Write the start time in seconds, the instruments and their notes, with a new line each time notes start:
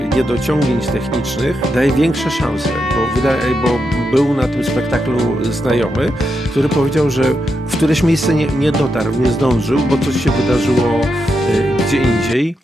Already playing: upright piano A#2 A#3 D4 F4 A4 A#4, cello D4
0.11 fingered electric bass C2, upright piano C3 C4 E4 G4 C5, cello G3, kick, closed hi-hat
0.37 fingered electric bass C2, kick, closed hi-hat
0.61 fingered electric bass C2, upright piano C4 E4 G4 A#4, snare, closed hi-hat
0.87 fingered electric bass C2, upright piano C4 E4 G4 C5, kick, closed hi-hat
1.11 fingered electric bass C2, upright piano C4 E4 G4 C5, closed hi-hat
1.26 snare
1.39 fingered electric bass C2, closed hi-hat
1.61 fingered electric bass C2, upright piano C4 E4 G4 C5, snare, closed hi-hat
1.88 fingered electric bass D2, upright piano D3 C4 D4 F#4 A4, kick, closed hi-hat
2.14 cello E4, closed hi-hat
2.40 fingered electric bass D2, cello D4, kick, closed hi-hat
2.63 fingered electric bass D2, upright piano C4 D4 F#4 C5, snare, closed hi-hat
2.69 cello F#4
2.89 fingered electric bass D2, upright piano C4 D4 F#4 C5, kick, closed hi-hat
3.14 fingered electric bass D2, upright piano C4 D4 F#4 A4, kick, closed hi-hat
3.19 cello F#4
3.29 snare
3.41 fingered electric bass D2, closed hi-hat
3.65 fingered electric bass D2, upright piano C4 D4 F#4 A4, cello E4, snare, closed hi-hat
3.92 fingered electric bass A1, upright piano A2 A3 D4 E4 A4, kick, closed hi-hat
4.17 cello D4, closed hi-hat
4.42 fingered electric bass A1, kick, closed hi-hat
4.67 fingered electric bass A1, upright piano A3 D4 E4 A4, snare, closed hi-hat
4.93 fingered electric bass A1, upright piano A3 D4 E4 C5, kick, closed hi-hat
5.18 fingered electric bass A1, upright piano A3 D4 E4 A4, closed hi-hat
5.44 fingered electric bass A1, closed hi-hat
5.69 fingered electric bass A1, upright piano A3 D4 E4 C5, high tom
5.83 mid tom
5.95 fingered electric bass A1, mid tom
6.08 floor tom
6.19 fingered electric bass A1, upright piano A2 A3 D4 E4 A4, kick, crash
6.46 kick, closed hi-hat
6.59 fingered electric bass A1
6.69 fingered electric bass A1, upright piano A3 D4 E4 A4, snare, closed hi-hat
6.97 fingered electric bass A1, closed hi-hat
7.20 fingered electric bass A1, upright piano A3 D4 E4 A4, closed hi-hat
7.48 fingered electric bass A1, kick, closed hi-hat
7.72 fingered electric bass D2, upright piano A3 C4 E4 A4, snare, closed hi-hat
7.79 upright piano D4
7.98 fingered electric bass G1, kick, open hi-hat
8.23 fingered electric bass A1, upright piano A2 A3 D4 E4 A4, closed hi-hat
8.49 kick, closed hi-hat
8.61 fingered electric bass A1
8.73 fingered electric bass A1, upright piano A3 D4 E4 G4, snare, closed hi-hat
8.99 fingered electric bass A1, closed hi-hat
9.13 closed hi-hat
9.23 fingered electric bass A1, upright piano A3 D4 E4 G4, kick, closed hi-hat
9.38 snare
9.51 fingered electric bass A1, kick, closed hi-hat
9.65 closed hi-hat
9.75 fingered electric bass D2, upright piano A3 D4 E4 A4, snare
9.80 cello C4
9.89 snare
10.02 fingered electric bass F1, cello C4, snare
10.15 snare
10.27 fingered electric bass G1, upright piano G2 G3 A#3 D4 G4 A#4, cello D4, kick, crash
10.52 kick, hi-hat pedal, open hi-hat
10.65 fingered electric bass G1
10.77 fingered electric bass G1, upright piano G3 A#3 D4 G4 A#4, snare, hi-hat pedal, open hi-hat
10.82 cello D4
11.03 fingered electric bass G1, cello F4, kick, hi-hat pedal, open hi-hat
11.28 fingered electric bass G1, upright piano G3 A#3 D4 G4 A4, cello G4, kick, hi-hat pedal, open hi-hat
11.35 upright piano A#4
11.41 snare
11.53 fingered electric bass G1, hi-hat pedal, open hi-hat
11.78 fingered electric bass G1, upright piano G3 A#3 D4 G4 A4, cello F4, snare, hi-hat pedal, open hi-hat
12.04 fingered electric bass F1, upright piano F3 A3 D4 E4 A4, kick, hi-hat pedal, open hi-hat
12.29 hi-hat pedal, open hi-hat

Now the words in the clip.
niedociągnięć technicznych, daje większe szanse, bo, wydaje, bo był na tym spektaklu znajomy, który powiedział, że w któreś miejsce nie, nie dotarł, nie zdążył, bo coś się wydarzyło y, gdzie indziej.